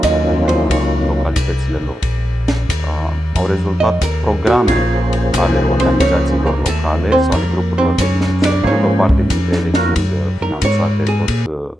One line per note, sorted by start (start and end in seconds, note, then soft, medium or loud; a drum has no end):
0.00 0.67 D#2 medium
0.00 1.23 F#3 medium
0.00 1.23 A#3 medium
0.00 1.23 C#4 medium
0.00 1.23 D#4 medium
0.00 1.23 F4 medium
0.00 kick soft
0.00 hi-hat pedal medium
0.00 ride medium
0.04 0.47 D#5 medium
0.48 0.69 C5 medium
0.48 ride soft
0.70 1.34 C#2 medium
0.70 1.32 C#5 medium
0.70 kick soft
0.70 ride medium
1.36 1.78 C2 medium
1.36 kick soft
1.36 hi-hat pedal medium
1.36 ride medium
1.81 1.92 C2 soft
2.02 2.67 A#1 medium
2.02 kick soft
2.02 ride medium
2.48 snare soft
2.48 ride soft
2.69 3.33 D#2 medium
2.69 kick soft
2.69 hi-hat pedal medium
2.69 ride medium
3.35 3.99 F2 medium
3.35 kick soft
3.35 ride medium
3.80 4.00 D#5 medium
4.01 4.43 D#2 medium
4.01 4.46 A#4 medium
4.01 kick soft
4.01 hi-hat pedal medium
4.01 ride medium
4.46 4.56 D#2 soft
4.46 4.67 F#4 loud
4.46 ride soft
4.67 5.31 A#1 medium
4.67 6.53 F3 medium
4.67 6.53 A#3 medium
4.67 6.53 C#4 medium
4.67 4.96 F4 medium
4.67 6.53 G#4 medium
4.67 6.53 C5 medium
4.67 kick soft
4.67 ride medium
5.13 ride soft
5.33 5.98 C2 medium
5.33 kick soft
5.33 hi-hat pedal medium
5.33 ride medium
5.80 6.00 C4 medium
5.80 6.00 C5 medium
5.80 ride soft
6.00 6.64 C#2 medium
6.00 6.44 C#4 medium
6.00 6.44 C#5 loud
6.00 kick soft
6.00 ride medium
6.46 6.66 A#3 medium
6.46 6.66 A#4 medium
6.66 7.30 D#2 medium
6.66 7.11 A3 medium
6.66 7.11 A4 medium
6.66 kick soft
6.66 hi-hat pedal medium
6.66 ride medium
7.12 7.32 C4 medium
7.12 7.32 C5 loud
7.32 7.96 F2 medium
7.32 7.77 A#3 medium
7.32 7.77 A#4 medium
7.32 kick soft
7.32 ride medium
7.78 7.98 C4 medium
7.78 7.98 C5 medium
7.98 8.62 F#2 medium
7.98 8.43 C#4 medium
7.98 8.43 C#5 medium
7.98 kick soft
7.98 hi-hat pedal medium
7.98 ride medium
8.21 snare soft
8.42 8.64 D4 medium
8.42 8.65 D5 loud
8.42 snare soft
8.42 ride medium
8.63 9.28 G#2 medium
8.63 9.04 F3 medium
8.63 9.04 A#3 medium
8.63 9.04 C#4 medium
8.63 9.73 C#4 medium
8.63 9.05 G#4 medium
8.63 9.04 C5 medium
8.63 9.72 C#5 medium
8.63 kick soft
9.09 kick medium
9.30 9.94 F2 medium
9.30 kick soft
9.30 hi-hat pedal medium
9.30 ride medium
9.52 snare soft
9.74 9.94 A#3 medium
9.74 9.94 C#4 medium
9.74 9.94 F4 medium
9.74 9.94 F#4 medium
9.74 9.95 A#4 medium
9.74 snare soft
9.74 ride soft
9.96 10.38 F#2 medium
9.96 kick soft
9.96 ride medium
10.41 10.51 F#2 soft
10.41 10.62 A#4 medium
10.62 11.26 G#2 medium
10.62 11.07 C#5 loud
10.62 kick soft
10.62 hi-hat pedal medium
10.62 ride medium
11.07 11.46 G#4 medium
11.07 ride soft
11.28 11.46 A#2 medium
11.28 kick soft
11.28 ride medium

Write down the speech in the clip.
în, uh, în localitățile lor. Uh, au rezultat programe ale organizațiilor locale sau ale grupurilor de inițiativă, parte dintre ele fiind uh, finanțate tot